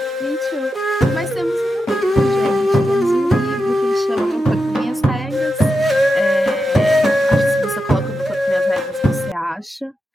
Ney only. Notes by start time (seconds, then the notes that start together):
Already playing: C5
0.74 G#4
1.02 C5
1.24 C5
1.32 A#4
1.88 G#4
2.02 G4
3.02 F4
3.31 G#4
3.59 G4
4.18 F4
4.31 D#4
5.32 C5
5.60 D#5
5.90 C#5
6.48 C5
6.76 D#5
7.05 C#5
7.63 G#4
7.91 C5
8.20 C#5
8.26 D#5
8.34 C#5
8.78 C5
8.92 C5